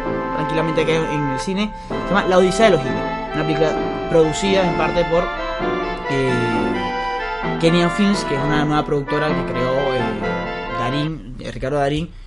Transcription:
<<
  \new Staff \with { instrumentName = "Bandoneon" } { \time 4/4 \key a \minor \tempo 4 = 130 <a' c''>2. r4 | <c'' e''>4 <e'' g''>4 <e'' a''>4 <e'' g''>4~ | <e'' g''>4 <f'' a''>2 <d'' f''>8 <c'' e''>8 | <d'' f''>8 <f'' a''>8 <f'' b''>8 <f'' a''>4 <g'' b''>4 <f'' a''>8 |
<e'' g''>8 <d'' f''>4 <b' e''>4 r4 <b' d''>8 | <c'' e''>8 <c'' e''>8 <c'' g''>8 <f'' a''>8 <f'' b''>8 <f'' a''>8 <c'' f''>8 <c'' e''>8 | }
  \new Staff \with { instrumentName = "Violin" } { \time 4/4 \key a \minor c'2. r4 | e'4 g'4 a'4 g'4~ | g'4 a'2 f'8 e'8 | f'8 a'8 b'8 a'4 b'4 a'8 |
g'8 f'4 e'4 r4 d'8 | e'8 e'8 g'8 a'8 b'8 a'8 f'8 e'8 | }
  \new Staff \with { instrumentName = "String section" } { \time 4/4 \key a \minor <c' g' a'>8 r4 <c' g' a'>8 r2 | <c' g' a'>8 r4 <c' g' a'>8 <c' g' a'>8 r4. | <d' f' a'>8 r4 <d' f' a'>8 <d' f' a'>8 r4. | <d' f' b'>8 r4 <d' f' b'>8 <d' f' b'>8 r4. |
<b e' a'>8 r4 <b e' a'>8 <b e' gis'>8 r4. | <c' f' a'>8 r4 <c' f' a'>8 <c' f' a'>8 r4. | }
  \new Staff \with { instrumentName = "Grand piano" } { \clef bass \time 4/4 \key a \minor <a,, a, e a c' g'>8 r4 <e,, e, e a c' g'>8 r2 | <a,, a, e a c' g'>8 r4 <e,, e, e a c' g'>8 <a,, a, e a c' g'>8 r4 r32 fis,,32 g,,32 gis,,32 | <a,, a, d f a f'>8 r4 <a,, a, d f a f'>8 <a,, a, d f a f'>8 r4. | <b,, b, d f b f'>8 r4 <f,, f, d f b f'>8 <b,, b, d f b f'>8 r4. |
<e, e a b a'>8 r4 <b,, b, e a b a'>8 <e, e gis b gis'>8 r4. | <f, f a c' a'>8 r4 <c, c f a c' a'>8 <f, f a c' a'>8 r4. | }
  \new Staff \with { instrumentName = "Double bass" } { \clef bass \time 4/4 \key a \minor a,,8 r4 e,,8 r2 | a,,8 r4 e,,8 a,,8 r4 g,,8 | a,,8 r4 a,,8 a,,8 r4. | b,,8 r4 f,,8 b,,8 r4. |
e,8 r4 b,,8 e,8 r4. | f,8 r4 c,8 f,8 r4. | }
>>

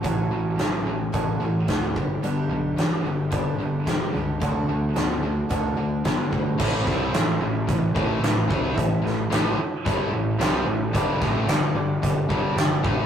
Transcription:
<<
  \new Staff \with { instrumentName = "Upright piano" } { \time 4/4 \key a \mixolydian \tempo 4 = 110 r1 | r1 | r1 | <e' a' cis''>8 <e' a' cis''>8 <e' a' cis''>8 <e' a' cis''>8 <e' a' cis''>8 <e' a' cis''>8 <e' a' b'>8 <e' a' cis''>8 |
<e' a' e''>8 <e' a' b'>8 <e' a' cis''>8 <e' a' cis''>8 <e' a' cis''>8 <e' a' cis''>8 <e' a' cis''>8 <e' a' cis''>8 | <d' g' d''>8 <d' g' a'>8 <d' g' d''>8 <d' g' d''>8 <d' g' d''>8 <d' g' d''>8 <d' g' d''>8 <d' g' e''>8 | }
  \new Staff \with { instrumentName = "Twelve-string acoustic guitar" } { \time 4/4 \key a \mixolydian <a, e fis a cis' fis'>4 <fis a cis' fis'>4 <a, e fis a cis' fis'>8 <fis a cis' fis'>4 <g b d' g'>8 | <g, d g b d' g'>4 <g b d' g'>8 <g b d' g'>8 <g, d g b d' g'>8 <g b d' g'>4 <g b d' g'>8 | <d fis a d' fis'>4 <fis a d' fis'>8 <a d' fis'>8 <d fis a d' fis'>8 <a d' fis'>4 <a d' fis'>8 | r1 |
r1 | r1 | }
  \new Staff \with { instrumentName = "Distorted electric guitar" } { \clef bass \time 4/4 \key a \mixolydian <a, e>8 <a, e>8 <a, fis>8 <a, e>8 <a, e>8 <a, e>8 <a, fis>8 <g, d>8 | <g, d>8 <g, d>8 <g, e>8 <g, d>8 <g, d>8 <g, d>8 <g, e>8 <g, d>8 | <d a>8 <d a>8 <d b>8 <d a>8 <d a>8 <d a>8 <d b>8 <d a>8 | <a, e a>8 <c g c'>8 <a, e>8 <a, e>8 <a, e>8 <a, e a>8 <a, e>8 <c g c'>8 |
<a, e>8 <a, e>8 <a, e a>8 r8 <g, d g>8 <a, e>8 <c g c'>8 <a, e>8 | <g, d g>8 <a, e a>8 <g, d>8 <g, d>8 <g, d>8 <g, d g>8 <g, d>8 <a, e a>8 | }
  \new Staff \with { instrumentName = "Overdriven electric guitar" } { \clef bass \time 4/4 \key a \mixolydian <a, e>8 <a, e>8 <a, fis>8 <a, e>8 <a, e>8 <a, e>8 <a, fis>8 <g, d>8 | <g, d>8 <g, d>8 <g, e>8 <g, d>8 <g, d>8 <g, d>8 <g, e>8 <g, d>8 | <d a>8 <d a>8 <d b>8 <d a>8 <d a>8 <d a>8 <d b>8 <d a>8 | <a, e a>8 <c g c'>8 <a, e>8 <a, e>8 <a, e>8 <a, e a>8 <a, e>8 <c g c'>8 |
<a, e>8 <a, e>8 <a, e a>8 r8 <g, d g>8 <a, e>8 <c g c'>8 <a, e>8 | <g, d g>8 <a, e a>8 <g, d>8 <g, d>8 <g, d>8 <g, d g>8 <g, d>8 <a, e a>8 | }
  \new Staff \with { instrumentName = "Picked electric bass" } { \clef bass \time 4/4 \key a \mixolydian a,,8 a,,8 a,,4 a,,8 a,,8 d,8 g,,8 | g,,8 b,,8 g,,8 g,,8 g,,8 g,,8 g,,8 cis,8 | d,8 d,8 d,4 d,8 d,8 g,4 | a,,8 c,8 a,,8 a,,8 a,,8 a,,8 a,,8 c,8 |
a,,8 a,,8 a,,8 r8 g,,8 a,,8 c,8 a,,8 | g,,8 a,,8 g,,8 g,,8 g,,8 g,,8 g,,8 a,,8 | }
  \new DrumStaff \with { instrumentName = "Drums" } \drummode { \time 4/4 <hh bd>4 <hh sn>4 <hh bd>4 <hh bd sn>8 bd8 | hh4 <hh sn>4 <hh bd>4 <hh bd sn>4 | <hh bd>4 <hh sn>4 <hh bd>4 <hh bd sn>8 bd8 | <cymc bd>8 <bd sn>8 <hh sn>4 <hh bd>8 bd8 <hh sn>8 bd8 |
<hh bd>8 sn8 <hh sn>4 <hh bd>4 <hh sn>4 | <hh bd>8 <bd sn>8 <hh sn>4 <hh bd>8 bd8 <hh sn>8 bd8 | }
>>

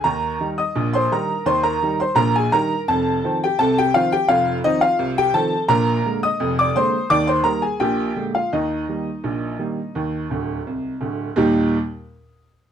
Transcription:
<<
  \new Staff \with { instrumentName = "Upright piano" } { \time 2/4 \key ees \major \tempo 4 = 85 <bes' bes''>8. <ees'' ees'''>8 <c'' c'''>16 <bes' bes''>8 | <c'' c'''>16 <bes' bes''>8 <c'' c'''>16 <bes' bes''>16 <aes' aes''>16 <bes' bes''>8 | <a' a''>8. <g' g''>16 <a' a''>16 <g' g''>16 <f' f''>16 <g' g''>16 | <f' f''>8 <ees' ees''>16 <f' f''>8 <g' g''>16 <a' a''>8 |
<bes' bes''>8. <ees'' ees'''>8 <d'' d'''>16 <c'' c'''>8 | <d'' d'''>16 <c'' c'''>16 <bes' bes''>16 <aes' aes''>16 <g' g''>8. <f' f''>16 | <ees' ees''>2~ | <ees' ees''>4. r8 |
<ees, bes, g bes ees' g'>8 r4. | }
  \new Staff \with { instrumentName = "Upright piano" } { \clef bass \time 2/4 \key ees \major <ees, ees>8 <ees g ees'>8 <bes,, bes,>8 <ees g ees'>8 | <ees, ees>8 <ees g ees'>8 <bes,, bes,>8 <ees g ees'>8 | <f,, f,>8 <ees f c'>8 <c, c>8 <ees f c'>8 | <f,, f,>8 <ees f c'>8 <c, c>8 <ees f c'>8 |
<bes,, bes,>8 <d aes bes>8 <f,, f,>8 <d aes bes>8 | <ees, ees>8 <ees g bes>8 <bes,, bes,>8 <d aes bes>8 | <ees, ees>8 <ees g bes>8 <bes,, bes,>8 <ees g bes>8 | <ees, ees>8 <d,, d,>8 c,8 <d,, d,>8 |
r2 | }
>>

